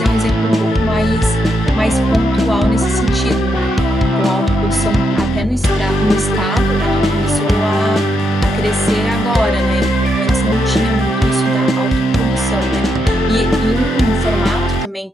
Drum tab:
CC |----------------|----------------|----------------|x---------------|
HH |o---o---o---o---|o---o---o---o---|o---o---o---o---|--o-o-o-o-o-o-o-|
SD |----o-------o---|----o------oo---|----o-------o---|----o-------o---|
FT |----------------|----------------|----------------|----------------|
BD |o-o---o---o---o-|--o---o---o-----|o-o---o---o-----|o-------o-------|

CC |----------------|x---------------|----------------|x---------------|
HH |o-o-o-o-o-o-o-o-|--o-o-o-o-o-o-o-|o-o-o-o-o-o-----|--o-o-o-o-o-o-o-|
SD |--o-o-------o---|--ooo-------o---|----o-------ooo-|---oo-------o---|
FT |----------------|----------------|---------------o|----------------|
BD |o-------o-------|o-------o-------|o-----o-o-------|o-------o-------|